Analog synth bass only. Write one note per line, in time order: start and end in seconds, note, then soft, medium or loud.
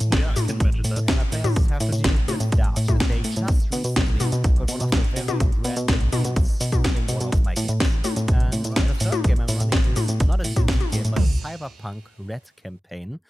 0.00 0.11 A2 loud
0.12 0.34 A1 loud
0.36 0.47 A2 medium
0.48 0.59 A2 loud
0.60 0.82 A1 loud
0.84 0.95 A2 medium
0.96 1.07 A2 medium
1.08 1.19 A1 medium
1.32 1.43 A2 medium
1.44 1.55 A2 loud
1.56 1.67 A1 loud
1.80 1.91 A2 loud
1.92 2.03 A2 medium
2.04 2.26 A1 loud
2.28 2.39 A2 medium
2.40 2.51 A2 medium
2.52 2.74 A1 medium
2.76 2.87 A2 medium
2.88 2.99 A2 medium
3.00 3.22 A1 medium
3.24 3.35 A2 medium
3.36 3.47 A2 medium
3.48 3.59 B1 loud
3.72 3.83 B2 loud
3.84 3.95 B2 medium
3.96 4.18 B1 loud
4.20 4.31 B2 medium
4.32 4.43 B2 loud
4.44 4.66 B1 loud
4.68 4.79 B2 medium
4.80 4.91 B2 medium
4.92 5.03 B1 medium
5.16 5.27 B2 medium
5.28 5.39 B2 loud
5.40 5.51 B1 loud
5.64 5.75 B2 loud
5.76 5.87 B2 loud
5.88 6.10 B1 loud
6.12 6.23 B2 medium
6.25 6.35 B2 loud
6.36 6.47 B1 medium
6.60 6.71 B2 medium
6.72 6.83 B2 medium
6.84 6.95 B1 medium
7.08 7.19 B2 medium
7.20 7.31 B2 medium
7.32 7.43 A1 loud
7.56 7.67 A2 loud
7.68 7.79 A2 loud
7.80 8.02 A1 loud
8.04 8.15 A2 medium
8.16 8.27 A2 medium
8.28 8.50 A1 loud
8.52 8.63 A2 medium
8.64 8.75 A2 medium
8.76 8.87 A1 medium
9.00 9.11 A2 medium
9.12 9.23 A2 medium
9.24 9.35 A1 loud
9.48 9.59 A2 loud
9.60 9.71 A2 loud
9.72 9.94 A1 loud
9.96 10.07 A2 medium
10.08 10.19 A2 loud
10.20 10.31 A1 medium
10.44 10.55 A2 medium
10.56 10.67 A2 medium
10.68 10.79 A1 medium
10.92 11.03 A2 loud
11.04 11.15 A2 medium
11.16 11.39 C#2 loud